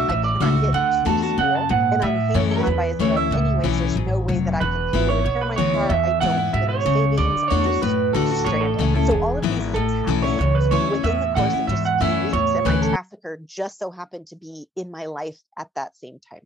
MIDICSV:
0, 0, Header, 1, 5, 480
1, 0, Start_track
1, 0, Key_signature, 3, "major"
1, 0, Tempo, 322061
1, 1091, Time_signature, 4, 2, 24, 8
1, 19311, End_track
2, 0, Start_track
2, 0, Title_t, "Clean electric guitar"
2, 0, Program_c, 0, 27
2, 133, Note_on_c, 0, 76, 93
2, 356, Note_off_c, 0, 76, 0
2, 362, Note_on_c, 0, 74, 90
2, 619, Note_off_c, 0, 74, 0
2, 619, Note_on_c, 0, 76, 97
2, 1101, Note_off_c, 0, 76, 0
2, 1107, Note_on_c, 0, 78, 114
2, 1582, Note_off_c, 0, 78, 0
2, 1588, Note_on_c, 0, 81, 99
2, 1804, Note_off_c, 0, 81, 0
2, 1843, Note_on_c, 0, 81, 100
2, 2063, Note_off_c, 0, 81, 0
2, 2069, Note_on_c, 0, 78, 106
2, 2308, Note_off_c, 0, 78, 0
2, 2316, Note_on_c, 0, 81, 107
2, 2537, Note_off_c, 0, 81, 0
2, 2542, Note_on_c, 0, 78, 103
2, 2985, Note_off_c, 0, 78, 0
2, 3028, Note_on_c, 0, 76, 109
2, 3505, Note_on_c, 0, 73, 94
2, 3516, Note_off_c, 0, 76, 0
2, 3579, Note_off_c, 0, 73, 0
2, 3743, Note_on_c, 0, 71, 87
2, 4481, Note_off_c, 0, 71, 0
2, 4481, Note_on_c, 0, 73, 88
2, 4711, Note_off_c, 0, 73, 0
2, 4717, Note_on_c, 0, 76, 83
2, 5377, Note_off_c, 0, 76, 0
2, 6861, Note_on_c, 0, 71, 98
2, 7529, Note_off_c, 0, 71, 0
2, 7582, Note_on_c, 0, 73, 99
2, 7801, Note_off_c, 0, 73, 0
2, 7819, Note_on_c, 0, 73, 92
2, 8064, Note_off_c, 0, 73, 0
2, 8070, Note_on_c, 0, 71, 94
2, 8145, Note_off_c, 0, 71, 0
2, 8291, Note_on_c, 0, 73, 99
2, 8781, Note_off_c, 0, 73, 0
2, 8787, Note_on_c, 0, 76, 115
2, 9242, Note_off_c, 0, 76, 0
2, 9248, Note_on_c, 0, 78, 105
2, 9699, Note_off_c, 0, 78, 0
2, 9739, Note_on_c, 0, 76, 100
2, 9960, Note_off_c, 0, 76, 0
2, 9966, Note_on_c, 0, 73, 103
2, 10688, Note_off_c, 0, 73, 0
2, 10694, Note_on_c, 0, 74, 118
2, 11141, Note_off_c, 0, 74, 0
2, 11147, Note_on_c, 0, 73, 100
2, 11607, Note_off_c, 0, 73, 0
2, 11652, Note_on_c, 0, 71, 94
2, 12114, Note_off_c, 0, 71, 0
2, 12120, Note_on_c, 0, 69, 95
2, 12588, Note_on_c, 0, 73, 106
2, 12623, Note_off_c, 0, 69, 0
2, 12830, Note_on_c, 0, 69, 91
2, 12850, Note_off_c, 0, 73, 0
2, 13314, Note_off_c, 0, 69, 0
2, 13332, Note_on_c, 0, 69, 85
2, 13561, Note_off_c, 0, 69, 0
2, 13561, Note_on_c, 0, 68, 79
2, 14048, Note_off_c, 0, 68, 0
2, 14518, Note_on_c, 0, 69, 100
2, 15195, Note_off_c, 0, 69, 0
2, 15238, Note_on_c, 0, 73, 88
2, 15468, Note_off_c, 0, 73, 0
2, 15486, Note_on_c, 0, 73, 97
2, 15713, Note_off_c, 0, 73, 0
2, 15723, Note_on_c, 0, 71, 89
2, 15962, Note_on_c, 0, 73, 94
2, 15976, Note_off_c, 0, 71, 0
2, 16414, Note_off_c, 0, 73, 0
2, 16452, Note_on_c, 0, 76, 117
2, 16916, Note_off_c, 0, 76, 0
2, 16922, Note_on_c, 0, 78, 100
2, 17374, Note_off_c, 0, 78, 0
2, 17399, Note_on_c, 0, 76, 106
2, 17653, Note_off_c, 0, 76, 0
2, 17667, Note_on_c, 0, 78, 102
2, 17892, Note_off_c, 0, 78, 0
2, 17898, Note_on_c, 0, 76, 105
2, 18370, Note_off_c, 0, 76, 0
2, 18376, Note_on_c, 0, 73, 109
2, 18868, Note_off_c, 0, 73, 0
2, 18871, Note_on_c, 0, 71, 89
2, 19085, Note_off_c, 0, 71, 0
2, 19108, Note_on_c, 0, 69, 90
2, 19311, Note_off_c, 0, 69, 0
2, 19311, End_track
3, 0, Start_track
3, 0, Title_t, "Steel-string acoustic guitar"
3, 0, Program_c, 1, 25
3, 143, Note_on_c, 1, 45, 90
3, 603, Note_on_c, 1, 50, 95
3, 614, Note_on_c, 1, 57, 88
3, 626, Note_on_c, 1, 66, 93
3, 627, Note_on_c, 1, 62, 87
3, 819, Note_off_c, 1, 66, 0
3, 837, Note_on_c, 1, 66, 61
3, 838, Note_off_c, 1, 50, 0
3, 843, Note_off_c, 1, 57, 0
3, 844, Note_off_c, 1, 62, 0
3, 862, Note_on_c, 1, 62, 48
3, 1050, Note_off_c, 1, 45, 0
3, 1075, Note_off_c, 1, 66, 0
3, 1088, Note_off_c, 1, 62, 0
3, 1105, Note_on_c, 1, 50, 97
3, 1548, Note_off_c, 1, 50, 0
3, 1566, Note_on_c, 1, 50, 84
3, 1576, Note_on_c, 1, 57, 81
3, 1581, Note_on_c, 1, 62, 84
3, 1586, Note_on_c, 1, 66, 94
3, 1800, Note_off_c, 1, 50, 0
3, 1802, Note_off_c, 1, 66, 0
3, 1805, Note_off_c, 1, 57, 0
3, 1807, Note_off_c, 1, 62, 0
3, 1820, Note_on_c, 1, 66, 68
3, 1833, Note_on_c, 1, 62, 51
3, 2047, Note_off_c, 1, 66, 0
3, 2052, Note_on_c, 1, 49, 87
3, 2054, Note_off_c, 1, 62, 0
3, 2509, Note_off_c, 1, 49, 0
3, 2523, Note_on_c, 1, 44, 87
3, 2985, Note_off_c, 1, 44, 0
3, 3006, Note_on_c, 1, 45, 97
3, 3491, Note_on_c, 1, 52, 87
3, 3499, Note_on_c, 1, 57, 87
3, 3504, Note_on_c, 1, 61, 98
3, 3515, Note_on_c, 1, 64, 92
3, 3923, Note_off_c, 1, 45, 0
3, 3949, Note_off_c, 1, 52, 0
3, 3953, Note_off_c, 1, 57, 0
3, 3956, Note_off_c, 1, 61, 0
3, 3961, Note_off_c, 1, 64, 0
3, 3980, Note_on_c, 1, 40, 81
3, 4463, Note_on_c, 1, 52, 84
3, 4473, Note_on_c, 1, 57, 94
3, 4489, Note_on_c, 1, 61, 96
3, 4491, Note_on_c, 1, 64, 91
3, 4690, Note_off_c, 1, 52, 0
3, 4695, Note_off_c, 1, 57, 0
3, 4703, Note_off_c, 1, 61, 0
3, 4704, Note_off_c, 1, 64, 0
3, 4721, Note_on_c, 1, 64, 67
3, 4740, Note_on_c, 1, 61, 53
3, 4890, Note_off_c, 1, 40, 0
3, 4939, Note_off_c, 1, 64, 0
3, 4949, Note_off_c, 1, 61, 0
3, 4951, Note_on_c, 1, 45, 96
3, 5419, Note_on_c, 1, 52, 86
3, 5420, Note_on_c, 1, 57, 97
3, 5428, Note_on_c, 1, 61, 95
3, 5440, Note_on_c, 1, 64, 83
3, 5857, Note_off_c, 1, 45, 0
3, 5874, Note_off_c, 1, 52, 0
3, 5875, Note_off_c, 1, 57, 0
3, 5879, Note_off_c, 1, 61, 0
3, 5885, Note_off_c, 1, 64, 0
3, 5915, Note_on_c, 1, 44, 82
3, 6362, Note_off_c, 1, 44, 0
3, 6393, Note_on_c, 1, 54, 86
3, 6841, Note_off_c, 1, 54, 0
3, 6876, Note_on_c, 1, 40, 89
3, 7349, Note_on_c, 1, 52, 84
3, 7355, Note_on_c, 1, 56, 83
3, 7365, Note_on_c, 1, 59, 90
3, 7375, Note_on_c, 1, 64, 91
3, 7574, Note_off_c, 1, 52, 0
3, 7576, Note_off_c, 1, 64, 0
3, 7577, Note_off_c, 1, 56, 0
3, 7582, Note_off_c, 1, 59, 0
3, 7594, Note_on_c, 1, 64, 64
3, 7617, Note_on_c, 1, 59, 47
3, 7779, Note_off_c, 1, 40, 0
3, 7816, Note_off_c, 1, 64, 0
3, 7828, Note_off_c, 1, 59, 0
3, 7834, Note_on_c, 1, 47, 83
3, 8310, Note_on_c, 1, 56, 86
3, 8312, Note_on_c, 1, 52, 90
3, 8323, Note_on_c, 1, 59, 97
3, 8336, Note_on_c, 1, 64, 104
3, 8529, Note_off_c, 1, 64, 0
3, 8534, Note_off_c, 1, 56, 0
3, 8535, Note_off_c, 1, 52, 0
3, 8541, Note_off_c, 1, 59, 0
3, 8547, Note_on_c, 1, 64, 59
3, 8574, Note_on_c, 1, 59, 46
3, 8738, Note_off_c, 1, 47, 0
3, 8773, Note_off_c, 1, 64, 0
3, 8786, Note_off_c, 1, 59, 0
3, 8792, Note_on_c, 1, 40, 95
3, 9259, Note_on_c, 1, 52, 84
3, 9267, Note_on_c, 1, 56, 87
3, 9278, Note_on_c, 1, 59, 91
3, 9287, Note_on_c, 1, 64, 93
3, 9483, Note_off_c, 1, 64, 0
3, 9489, Note_off_c, 1, 52, 0
3, 9493, Note_off_c, 1, 56, 0
3, 9498, Note_off_c, 1, 59, 0
3, 9500, Note_on_c, 1, 64, 65
3, 9526, Note_on_c, 1, 59, 52
3, 9697, Note_off_c, 1, 40, 0
3, 9730, Note_off_c, 1, 64, 0
3, 9742, Note_off_c, 1, 59, 0
3, 9745, Note_on_c, 1, 47, 88
3, 10198, Note_off_c, 1, 47, 0
3, 10220, Note_on_c, 1, 49, 89
3, 10675, Note_off_c, 1, 49, 0
3, 10694, Note_on_c, 1, 50, 96
3, 11164, Note_off_c, 1, 50, 0
3, 11182, Note_on_c, 1, 50, 90
3, 11188, Note_on_c, 1, 57, 86
3, 11201, Note_on_c, 1, 62, 97
3, 11201, Note_on_c, 1, 66, 91
3, 11385, Note_off_c, 1, 66, 0
3, 11403, Note_on_c, 1, 66, 64
3, 11410, Note_off_c, 1, 50, 0
3, 11413, Note_off_c, 1, 57, 0
3, 11413, Note_off_c, 1, 62, 0
3, 11431, Note_on_c, 1, 62, 49
3, 11640, Note_off_c, 1, 66, 0
3, 11655, Note_off_c, 1, 62, 0
3, 11662, Note_on_c, 1, 45, 88
3, 12138, Note_on_c, 1, 50, 90
3, 12140, Note_on_c, 1, 57, 92
3, 12153, Note_on_c, 1, 62, 98
3, 12157, Note_on_c, 1, 66, 101
3, 12362, Note_off_c, 1, 66, 0
3, 12368, Note_off_c, 1, 50, 0
3, 12369, Note_off_c, 1, 57, 0
3, 12375, Note_off_c, 1, 62, 0
3, 12380, Note_on_c, 1, 66, 65
3, 12401, Note_on_c, 1, 62, 53
3, 12571, Note_off_c, 1, 45, 0
3, 12609, Note_off_c, 1, 66, 0
3, 12615, Note_on_c, 1, 45, 99
3, 12620, Note_off_c, 1, 62, 0
3, 13098, Note_on_c, 1, 52, 84
3, 13109, Note_on_c, 1, 57, 84
3, 13120, Note_on_c, 1, 61, 88
3, 13123, Note_on_c, 1, 64, 97
3, 13325, Note_off_c, 1, 64, 0
3, 13327, Note_off_c, 1, 52, 0
3, 13333, Note_off_c, 1, 57, 0
3, 13339, Note_off_c, 1, 61, 0
3, 13343, Note_on_c, 1, 64, 66
3, 13365, Note_on_c, 1, 61, 50
3, 13527, Note_off_c, 1, 45, 0
3, 13570, Note_off_c, 1, 64, 0
3, 13576, Note_on_c, 1, 40, 89
3, 13581, Note_off_c, 1, 61, 0
3, 14056, Note_on_c, 1, 52, 89
3, 14062, Note_on_c, 1, 56, 90
3, 14069, Note_on_c, 1, 59, 86
3, 14070, Note_on_c, 1, 64, 102
3, 14274, Note_off_c, 1, 64, 0
3, 14286, Note_off_c, 1, 52, 0
3, 14289, Note_off_c, 1, 56, 0
3, 14292, Note_on_c, 1, 64, 58
3, 14293, Note_off_c, 1, 59, 0
3, 14315, Note_on_c, 1, 59, 45
3, 14487, Note_off_c, 1, 40, 0
3, 14524, Note_off_c, 1, 64, 0
3, 14536, Note_off_c, 1, 59, 0
3, 14543, Note_on_c, 1, 45, 92
3, 15016, Note_on_c, 1, 52, 91
3, 15017, Note_on_c, 1, 57, 89
3, 15030, Note_on_c, 1, 61, 85
3, 15030, Note_on_c, 1, 64, 92
3, 15242, Note_off_c, 1, 64, 0
3, 15246, Note_off_c, 1, 52, 0
3, 15247, Note_off_c, 1, 57, 0
3, 15253, Note_off_c, 1, 61, 0
3, 15260, Note_on_c, 1, 64, 66
3, 15282, Note_on_c, 1, 61, 47
3, 15451, Note_off_c, 1, 45, 0
3, 15488, Note_off_c, 1, 64, 0
3, 15499, Note_off_c, 1, 61, 0
3, 15512, Note_on_c, 1, 40, 89
3, 15964, Note_on_c, 1, 52, 90
3, 15975, Note_on_c, 1, 57, 86
3, 15982, Note_on_c, 1, 61, 97
3, 15985, Note_on_c, 1, 64, 95
3, 16199, Note_off_c, 1, 52, 0
3, 16205, Note_off_c, 1, 57, 0
3, 16209, Note_off_c, 1, 61, 0
3, 16210, Note_off_c, 1, 64, 0
3, 16228, Note_on_c, 1, 64, 65
3, 16246, Note_on_c, 1, 61, 49
3, 16415, Note_off_c, 1, 40, 0
3, 16451, Note_off_c, 1, 64, 0
3, 16459, Note_on_c, 1, 45, 96
3, 16460, Note_off_c, 1, 61, 0
3, 16938, Note_on_c, 1, 52, 80
3, 16947, Note_on_c, 1, 57, 89
3, 16957, Note_on_c, 1, 61, 88
3, 16962, Note_on_c, 1, 64, 96
3, 17166, Note_off_c, 1, 52, 0
3, 17166, Note_off_c, 1, 64, 0
3, 17170, Note_off_c, 1, 57, 0
3, 17176, Note_off_c, 1, 61, 0
3, 17184, Note_on_c, 1, 64, 70
3, 17203, Note_on_c, 1, 61, 52
3, 17368, Note_off_c, 1, 45, 0
3, 17409, Note_off_c, 1, 64, 0
3, 17419, Note_off_c, 1, 61, 0
3, 17429, Note_on_c, 1, 40, 81
3, 17892, Note_on_c, 1, 52, 92
3, 17900, Note_on_c, 1, 57, 84
3, 17911, Note_on_c, 1, 61, 98
3, 17912, Note_on_c, 1, 64, 92
3, 18332, Note_off_c, 1, 40, 0
3, 18348, Note_off_c, 1, 52, 0
3, 18352, Note_off_c, 1, 57, 0
3, 18358, Note_off_c, 1, 61, 0
3, 18358, Note_off_c, 1, 64, 0
3, 18383, Note_on_c, 1, 45, 92
3, 18854, Note_on_c, 1, 52, 84
3, 18862, Note_on_c, 1, 57, 89
3, 18870, Note_on_c, 1, 61, 91
3, 18875, Note_on_c, 1, 64, 91
3, 19289, Note_off_c, 1, 45, 0
3, 19309, Note_off_c, 1, 52, 0
3, 19311, Note_off_c, 1, 57, 0
3, 19311, Note_off_c, 1, 61, 0
3, 19311, Note_off_c, 1, 64, 0
3, 19311, End_track
4, 0, Start_track
4, 0, Title_t, "Upright bass"
4, 0, Program_c, 2, 32
4, 131, Note_on_c, 2, 33, 91
4, 597, Note_off_c, 2, 33, 0
4, 603, Note_on_c, 2, 37, 98
4, 1073, Note_off_c, 2, 37, 0
4, 1082, Note_on_c, 2, 38, 89
4, 1553, Note_off_c, 2, 38, 0
4, 1574, Note_on_c, 2, 40, 103
4, 2039, Note_off_c, 2, 40, 0
4, 2050, Note_on_c, 2, 42, 85
4, 2518, Note_off_c, 2, 42, 0
4, 2538, Note_on_c, 2, 46, 94
4, 3002, Note_off_c, 2, 46, 0
4, 3016, Note_on_c, 2, 45, 92
4, 3481, Note_off_c, 2, 45, 0
4, 3491, Note_on_c, 2, 42, 98
4, 3959, Note_off_c, 2, 42, 0
4, 3975, Note_on_c, 2, 40, 87
4, 4441, Note_off_c, 2, 40, 0
4, 4456, Note_on_c, 2, 38, 87
4, 4922, Note_off_c, 2, 38, 0
4, 4930, Note_on_c, 2, 37, 92
4, 5399, Note_off_c, 2, 37, 0
4, 5417, Note_on_c, 2, 35, 97
4, 5883, Note_off_c, 2, 35, 0
4, 5898, Note_on_c, 2, 33, 90
4, 6363, Note_off_c, 2, 33, 0
4, 6382, Note_on_c, 2, 29, 95
4, 6845, Note_off_c, 2, 29, 0
4, 6870, Note_on_c, 2, 28, 91
4, 7330, Note_off_c, 2, 28, 0
4, 7350, Note_on_c, 2, 32, 99
4, 7810, Note_off_c, 2, 32, 0
4, 7827, Note_on_c, 2, 35, 79
4, 8289, Note_off_c, 2, 35, 0
4, 8315, Note_on_c, 2, 38, 98
4, 8772, Note_off_c, 2, 38, 0
4, 8783, Note_on_c, 2, 40, 94
4, 9246, Note_off_c, 2, 40, 0
4, 9263, Note_on_c, 2, 44, 100
4, 9726, Note_off_c, 2, 44, 0
4, 9739, Note_on_c, 2, 44, 88
4, 10204, Note_off_c, 2, 44, 0
4, 10212, Note_on_c, 2, 37, 88
4, 10681, Note_off_c, 2, 37, 0
4, 10703, Note_on_c, 2, 38, 92
4, 10924, Note_off_c, 2, 38, 0
4, 11192, Note_on_c, 2, 40, 99
4, 11650, Note_off_c, 2, 40, 0
4, 11664, Note_on_c, 2, 42, 83
4, 12126, Note_off_c, 2, 42, 0
4, 12140, Note_on_c, 2, 38, 93
4, 12600, Note_off_c, 2, 38, 0
4, 12609, Note_on_c, 2, 33, 99
4, 13078, Note_off_c, 2, 33, 0
4, 13093, Note_on_c, 2, 37, 100
4, 13560, Note_off_c, 2, 37, 0
4, 13568, Note_on_c, 2, 28, 88
4, 14037, Note_off_c, 2, 28, 0
4, 14044, Note_on_c, 2, 32, 97
4, 14515, Note_off_c, 2, 32, 0
4, 14521, Note_on_c, 2, 33, 89
4, 14993, Note_off_c, 2, 33, 0
4, 15010, Note_on_c, 2, 35, 97
4, 15478, Note_off_c, 2, 35, 0
4, 15484, Note_on_c, 2, 37, 92
4, 15951, Note_off_c, 2, 37, 0
4, 15960, Note_on_c, 2, 38, 92
4, 16432, Note_off_c, 2, 38, 0
4, 16443, Note_on_c, 2, 40, 93
4, 16914, Note_off_c, 2, 40, 0
4, 16935, Note_on_c, 2, 45, 101
4, 17157, Note_off_c, 2, 45, 0
4, 17400, Note_on_c, 2, 44, 92
4, 17872, Note_off_c, 2, 44, 0
4, 17894, Note_on_c, 2, 42, 99
4, 18359, Note_off_c, 2, 42, 0
4, 18370, Note_on_c, 2, 40, 88
4, 18836, Note_off_c, 2, 40, 0
4, 18856, Note_on_c, 2, 38, 103
4, 19311, Note_off_c, 2, 38, 0
4, 19311, End_track
5, 0, Start_track
5, 0, Title_t, "Muted upright bass strokes"
5, 10947, Note_on_c, 9, 29, 43
5, 11096, Note_off_c, 9, 29, 0
5, 17180, Note_on_c, 9, 29, 44
5, 17329, Note_off_c, 9, 29, 0
5, 19311, End_track
0, 0, End_of_file